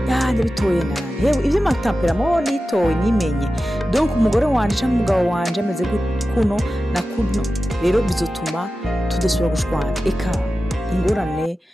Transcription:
Already playing: analog synth bass C2, grand piano G3 C4 C#4 A#4, ambient pad A#3 F4 G4, soft synth lead C5
0.21 closed hi-hat
0.42 kick
0.58 analog synth bass C#2, grand piano G3 C4 C#4 A#4, kick, closed hi-hat
0.81 cross-stick
0.96 clap, closed hi-hat
1.18 analog synth bass A#1
1.33 analog synth bass G1, closed hi-hat
1.70 analog synth bass G#1, grand piano G#3 B3 F4 A#4, ambient pad G#3 C4 F4, soft synth lead C5, kick, closed hi-hat
1.78 grand piano C4
2.08 soft synth lead D#5, kick, closed hi-hat
2.30 analog synth bass A#1
2.46 soft synth lead F5, clap, closed hi-hat
2.82 analog synth bass A#1, grand piano G#3 C4 F4 A#4, soft synth lead G5
3.20 soft synth lead F5, closed hi-hat
3.58 analog synth bass G1, grand piano G#3 C4 F4 A#4, soft synth lead D#5, kick, closed hi-hat
3.81 cross-stick
3.95 analog synth bass F1, grand piano A3 D#4 F4 C#5, ambient pad C#4, clap, closed hi-hat
4.18 analog synth bass G#1
4.33 analog synth bass A1, soft synth lead C#5, kick, closed hi-hat
4.69 analog synth bass A#1, grand piano A#3 C#4 G4 C5, ambient pad A#3 G4, soft synth lead F5, kick, closed hi-hat
5.08 kick, closed hi-hat
5.31 analog synth bass C2
5.45 clap, closed hi-hat
5.82 analog synth bass C2, grand piano A#3 C#4 G4 C5, cross-stick
6.21 closed hi-hat
6.43 kick
6.58 analog synth bass C#2, grand piano A#3 C4 G4 C5, kick, closed hi-hat
6.65 grand piano C#4
6.96 clap, closed hi-hat
7.18 analog synth bass A#1
7.34 analog synth bass G1, closed hi-hat, open hi-hat
7.44 closed hi-hat
7.55 closed hi-hat
7.63 closed hi-hat
7.70 analog synth bass G#1, ambient pad G#3 C4 F4, grand piano A#3 F4 G#4 C5, kick, closed hi-hat
8.08 soft synth lead G5, kick, closed hi-hat
8.31 analog synth bass A#1
8.46 clap, closed hi-hat
8.83 analog synth bass A#1, grand piano A#3 F4 G#4 D#5, soft synth lead F5
9.21 soft synth lead D#5, closed hi-hat
9.58 analog synth bass G1, grand piano A#3 F4 G#4 C5, kick, closed hi-hat
9.81 cross-stick
9.95 analog synth bass F1, grand piano A3 D#4 F4 C#5, ambient pad C#4, soft synth lead C#5, clap, closed hi-hat
10.18 analog synth bass G#1
10.33 analog synth bass A1, kick, closed hi-hat
10.70 analog synth bass A#1, grand piano A#3 C#4 G4 C5, ambient pad A#3 G4, soft synth lead F5, kick, closed hi-hat
11.08 soft synth lead G5, kick, closed hi-hat
11.31 analog synth bass C2

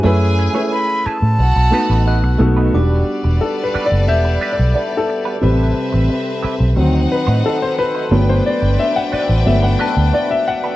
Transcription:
Already playing: flute G#5
0.03 fingered electric bass F#2, grand piano A3 C#4 E4 G#4 B4, clean electric guitar A3 E4 G#4 B4, violin section G#4 G#5, glockenspiel E6
0.38 muted clean electric guitar stroke
0.53 grand piano A3 C#4 E4 G#4 B4, clean electric guitar A3 E4 G#4 C#5
0.72 clean electric guitar A3 E4 G#4 B4, flute B5
0.89 muted clean electric guitar stroke
1.06 clean electric guitar A3 E4 G#4 B4, flute A5, muted fingered electric bass stroke
1.22 fingered electric bass A2, muted clean electric guitar stroke
1.39 fingered electric bass B1, violin section F#4 F#5, muted clean electric guitar stroke
1.56 fingered electric bass B1, muted clean electric guitar stroke
1.71 grand piano A3 B3 D#4 F#4 B4, clean electric guitar A3 D#4 F#4 B4
1.89 fingered electric bass A1, clean electric guitar A3 D#4 F#4 B4
2.07 clean electric guitar A3 D#4 F#4 B4, glockenspiel F#6
2.23 fingered electric bass B1
2.38 fingered electric bass B1, grand piano A3 B3 D#4 F#4 A4, muted clean electric guitar stroke
2.57 clean electric guitar A3 D#4 F#4 B4
2.73 fingered electric bass E1, violin section G3 B3 D5, clean electric guitar G3 D4 F#4 B4, grand piano G3 D4 F#4, glockenspiel D6
3.24 fingered electric bass E1, muted clean electric guitar stroke
3.41 grand piano A4, muted clean electric guitar stroke
3.64 grand piano B4
3.74 clean electric guitar G3 D4 F#4 B4, muted fingered electric bass stroke
3.86 grand piano D5
3.91 fingered electric bass F#1, muted clean electric guitar stroke
4.08 fingered electric bass E1, grand piano E5, glockenspiel G6, muted clean electric guitar stroke
4.25 muted clean electric guitar stroke
4.41 clean electric guitar G3 D4 F#4 B4
4.52 grand piano D5
4.59 fingered electric bass B1
4.75 clean electric guitar G3 D4 F#4 B4
4.97 grand piano A4
5.09 muted clean electric guitar stroke
5.25 clean electric guitar G3 D4 F#4 B4
5.42 fingered electric bass A1, grand piano C3 G3 B4, clean electric guitar G3 C4 E4 B4, violin section C4 B4 E5
5.93 fingered electric bass A1, muted clean electric guitar stroke
6.09 muted clean electric guitar stroke
6.43 clean electric guitar G3 C4 E4 B4, muted fingered electric bass stroke
6.59 fingered electric bass B1, muted clean electric guitar stroke
6.76 fingered electric bass D2, grand piano D#3 F#3 C4, violin section D#4 C5 F#5, muted clean electric guitar stroke
6.93 muted clean electric guitar stroke
7.12 grand piano B4
7.27 fingered electric bass A2, clean electric guitar A3 D#4 F#4 C5
7.44 clean electric guitar A3 D#4 F#4 C5, grand piano A4
7.62 grand piano C5
7.78 grand piano B4, muted clean electric guitar stroke
7.95 clean electric guitar A3 D#4 F#4 C5
8.11 fingered electric bass G1, grand piano F#3 A3 B3, clean electric guitar G#3 C#4 F4 A#4, violin section D4 B4 G5
8.24 clean electric guitar A3 D4 F#4 B4
8.29 grand piano C5
8.46 grand piano D5
8.62 fingered electric bass G1, muted clean electric guitar stroke
8.79 grand piano E5, muted clean electric guitar stroke
8.96 grand piano F#5
9.12 clean electric guitar A3 D4 F#4 B4, grand piano D5, muted fingered electric bass stroke
9.29 fingered electric bass A1, muted clean electric guitar stroke
9.46 fingered electric bass G1, grand piano F#3 A3 B3 E5, muted clean electric guitar stroke
9.63 grand piano F#5, muted clean electric guitar stroke
9.79 clean electric guitar A3 D4 F#4 B4, grand piano A5, glockenspiel F#6
9.96 fingered electric bass D2, muted clean electric guitar stroke
10.13 clean electric guitar A3 D4 F#4 B4, grand piano D5
10.31 grand piano E5
10.47 grand piano F#5, muted clean electric guitar stroke
10.64 clean electric guitar A3 D4 F#4 B4

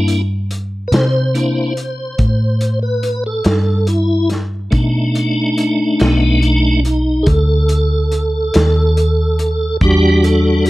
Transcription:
Already playing: fingered electric bass G2, tonewheel organ A#3 D4 E4
0.08 closed hi-hat
0.51 closed hi-hat
0.88 tonewheel organ B4
0.92 fingered electric bass C3, tonewheel organ C5, snare, closed hi-hat
1.35 tonewheel organ A#3 D4 E4, closed hi-hat
1.77 closed hi-hat
2.19 fingered electric bass A2, kick, closed hi-hat
2.61 closed hi-hat
2.83 tonewheel organ B4
3.03 closed hi-hat
3.26 tonewheel organ A4
3.44 fingered electric bass G2, snare, closed hi-hat
3.87 tonewheel organ E4, closed hi-hat
4.30 snare, closed hi-hat
4.71 fingered electric bass B2, tonewheel organ A3 D4 D#4, kick, closed hi-hat
5.15 closed hi-hat
5.58 closed hi-hat
6.00 fingered electric bass B1, tonewheel organ B3, snare, closed hi-hat
6.40 tonewheel organ A3 D4 D#4, closed hi-hat
6.85 tonewheel organ D#4, closed hi-hat
7.23 tonewheel organ G#4, closed hi-hat
7.27 fingered electric bass D2, tonewheel organ A4, kick
7.69 closed hi-hat
8.12 closed hi-hat
8.54 fingered electric bass D#2, snare, closed hi-hat
8.97 closed hi-hat
9.39 closed hi-hat
9.81 fingered electric bass E2, tonewheel organ G3 D4 F#4 G4, kick, closed hi-hat
10.24 tonewheel organ A4, closed hi-hat
10.66 closed hi-hat

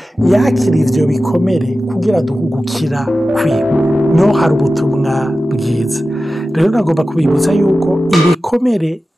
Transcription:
0.18 tine electric piano A2 A3 B3 C4
0.23 tine electric piano G4
3.07 tine electric piano E4 C5
3.29 tine electric piano D5
3.51 tine electric piano G4 E5
3.71 tine electric piano D3 A3 C4 E4 F4
3.76 tine electric piano G4
7.23 tine electric piano E3 C4 D4 G4
7.28 tine electric piano A4
8.13 cross-stick

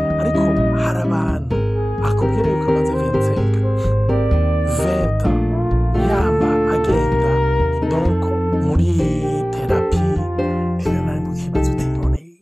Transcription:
Already playing: nylon-string guitar D#3 G3 C#4, flugelhorn D#5
0.10 upright bass D#2
0.34 nylon-string guitar G3 C#4 E4
0.56 upright bass A#1, nylon-string guitar A#2
1.04 nylon-string guitar G3 C#4 E4
1.28 upright bass D#2
1.50 upright bass G#1, nylon-string guitar G#3 C4 A#4
1.75 flugelhorn G#4
1.98 upright bass G#1
2.21 nylon-string guitar C4 G4 A#4, flugelhorn A#4
2.44 upright bass D#2, nylon-string guitar D#3
2.68 nylon-string guitar C4 G4 A#4
2.94 flugelhorn C5
3.13 upright bass G#1, nylon-string guitar C4 G4 A#4
3.36 upright bass G#1, nylon-string guitar G#3 C4 G4 A#4
3.64 flugelhorn C5
3.84 upright bass G#1
4.09 nylon-string guitar C4 G4 A#4, flugelhorn D5
4.31 upright bass D#2, nylon-string guitar D#3
4.78 nylon-string guitar C4 G4 A#4, flugelhorn D#5
5.01 upright bass G#1
5.25 upright bass A#1, nylon-string guitar A#2 A3 D4 F4
5.51 flugelhorn F4
5.71 upright bass A#1
5.94 nylon-string guitar A3 D4 F4, flugelhorn G4
6.17 upright bass D2, nylon-string guitar A#2
6.21 flugelhorn A4
6.40 nylon-string guitar A3 D4 F4
6.87 upright bass A#1, nylon-string guitar A#3 D#4 G4
6.92 flugelhorn A#4
7.12 upright bass C2, nylon-string guitar C3
7.59 upright bass D#2
7.82 nylon-string guitar C4 D#4 A4, flugelhorn A#4
8.05 upright bass F2, nylon-string guitar F3, flugelhorn A4
8.52 nylon-string guitar C4 D#4 A4
8.75 upright bass F2
8.99 upright bass A#1, nylon-string guitar A#3 D4 G4 C5
9.23 flugelhorn G4
9.69 upright bass F2, nylon-string guitar D4 G4 C5, flugelhorn A4
9.92 upright bass F2, nylon-string guitar F3
9.96 flugelhorn G4
10.16 upright bass F2, flugelhorn F4
10.38 nylon-string guitar D4 G4 C5
10.85 upright bass F1, nylon-string guitar F3 D#4 G4 A4
11.55 upright bass C2, nylon-string guitar D#4 G4 A4
11.78 upright bass C2, nylon-string guitar C3
12.03 upright bass C2

